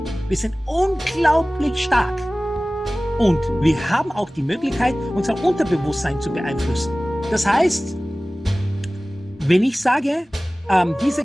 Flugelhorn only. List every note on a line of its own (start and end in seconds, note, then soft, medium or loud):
0.76 1.11 F#4 medium
1.09 1.41 A#4 medium
1.39 2.33 F#4 medium
2.32 2.98 G#4 medium
2.96 3.84 A#4 medium
4.52 4.81 F4 medium
4.80 5.12 A#4 medium
5.10 6.06 G4 medium
6.04 6.69 G#4 medium
6.67 7.56 A#4 medium
10.66 10.88 A#4 medium
10.86 11.13 C#5 medium
11.12 11.22 D5 medium